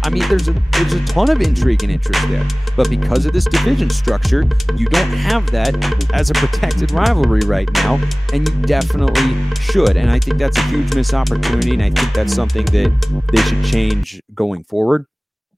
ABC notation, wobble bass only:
X:1
M:4/4
L:1/16
Q:1/4=171
K:Gm
V:1 name="Wobble bass" clef=bass
G,,,3 B,,,3 G,,,8- G,,,2 | G,,,6 G,,,8- G,,,2- | G,,,3 B,,,3 G,,,8- G,,,2 | G,,,6 G,,,8- G,,,2- |
G,,,3 B,,,3 G,,,6 B,,,3 B,,, | G,,,6 G,,,8- G,,,2- | G,,,3 B,,,3 G,,,8- G,,,2 | G,,,6 G,,,8- G,,,2- |
G,,,3 B,,,3 G,,,4 C,,6 | G,,,6 G,,,8- G,,,2 |]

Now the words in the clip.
I mean, there's a there's a ton of intrigue and interest there. But because of this division structure, you don't have that as a protected rivalry right now. And you definitely should. And I think that's a huge missed opportunity. And I think that's something that they should change going forward.